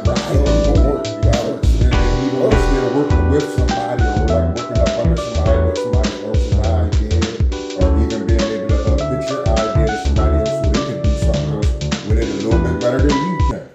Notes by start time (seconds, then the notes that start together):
Already playing: B3 E4 F#4 A4
0.05 B1 D5, kick, closed hi-hat
0.17 snare, clap, closed hi-hat, tambourine
0.34 kick
0.45 A1 D4 E4 G4 B4 D5, open hi-hat, tambourine
0.64 G#1, closed hi-hat
0.75 A1 E5, kick, closed hi-hat, tambourine
1.05 A2, closed hi-hat, tambourine
1.23 A2, kick, closed hi-hat
1.34 snare, clap, closed hi-hat, tambourine
1.63 A1, kick, open hi-hat, tambourine
1.81 kick, closed hi-hat
1.91 E1 D4 F#4 G4 B4, kick, snare, crash
2.51 E1 D4 F#4 G4 B4, kick, snare, crash
3.09 E2 D4 F#4 G4 B4, kick, closed hi-hat
3.40 closed hi-hat
3.58 D2, kick, closed hi-hat
3.69 G5, snare, clap, closed hi-hat
3.99 D2 F#5, kick, open hi-hat
4.17 D2, kick, closed hi-hat
4.28 E2 E5, closed hi-hat
4.57 E5, clap, closed hi-hat
4.75 E2, kick, closed hi-hat
4.87 snare, clap, closed hi-hat
5.05 E3, kick
5.17 D5, open hi-hat
5.35 D#2, closed hi-hat
5.45 E2 D4 F#4 G4 A#4 C#5, kick, closed hi-hat
5.54 B4
5.76 B4, closed hi-hat
5.93 G2, kick, closed hi-hat
6.05 snare, clap, closed hi-hat
6.34 G2, kick, open hi-hat
6.52 G2, kick, closed hi-hat
6.64 E2, closed hi-hat
6.93 kick, clap, closed hi-hat
7.11 E2, closed hi-hat
7.23 snare, clap, closed hi-hat
7.40 kick
7.51 D4 F#4 G4 B4, open hi-hat
7.70 closed hi-hat
7.80 D2 C#4 E4 F#4 A4, kick, closed hi-hat
8.10 closed hi-hat
8.29 C#2, kick, closed hi-hat
8.40 C#5, snare, clap, closed hi-hat
8.69 C#2 D5, kick, open hi-hat
8.87 C#2, kick, closed hi-hat
8.98 D2 E5, closed hi-hat
9.28 D5, clap, closed hi-hat
9.46 D2, kick, closed hi-hat
9.58 E5, snare, clap, closed hi-hat
9.75 D3, kick
9.87 F#5, open hi-hat
10.05 C#2, closed hi-hat
10.15 D2 C#3 E4 F#4 A4 E5, kick, closed hi-hat
10.46 closed hi-hat
10.64 E2, kick, closed hi-hat
10.75 D5, snare, clap, closed hi-hat
11.04 E2, kick, open hi-hat
11.22 E2, kick, closed hi-hat
11.34 D2, snare, closed hi-hat
11.63 kick, clap, closed hi-hat
11.81 D2, closed hi-hat
11.92 snare, clap, closed hi-hat
12.10 kick
12.21 C#4 E4 F#4 B4, open hi-hat
12.40 closed hi-hat
12.50 E2 D4 E4 G4 B4, kick, closed hi-hat
12.81 closed hi-hat
12.99 D2, kick, closed hi-hat
13.10 B5, snare, clap, closed hi-hat
13.40 D2, kick, open hi-hat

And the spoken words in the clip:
right. No, you gonna work. You gotta work. So, and and even Work. we're still working with somebody, or we're like working up under somebody with somebody else's idea, or even being able to uh, pitch your idea to somebody else so they could do something else with it a little bit better than you can.